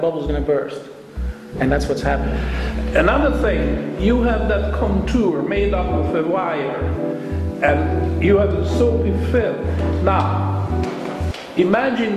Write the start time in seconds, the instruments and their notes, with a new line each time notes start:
0.26 sub bass B1, ambient pad D3 A3 F#4 B4
1.17 sub bass B1
1.68 sub bass B1
2.03 sub bass B1
2.73 sub bass B1
2.93 sub bass B1
3.99 sub bass B1
4.49 sub bass D2
5.05 sub bass B1
5.56 sub bass B1
5.87 sub bass E2, upright piano E3 G3 B3, ambient pad G3 E4
5.93 upright piano D4
6.81 sub bass E2
6.95 upright piano E3 G3 B3 D4
7.32 sub bass E2
7.67 sub bass E2
7.84 upright piano E3 G3 B3
7.89 upright piano F#4
8.38 sub bass E2
8.58 sub bass E2
8.69 upright piano E3 G3 B3
8.74 ambient pad D4, upright piano D4
9.64 sub bass E2
9.77 upright piano E3 G3 B3 D4
10.15 sub bass G2
10.66 sub bass E2, upright piano E3 G3 B3
10.71 upright piano F#4
11.20 sub bass E2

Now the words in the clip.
bubble is going to burst. And that's what's happening. Another thing, you have that contour made up of a wire, and you have a soapy film. Now, imagine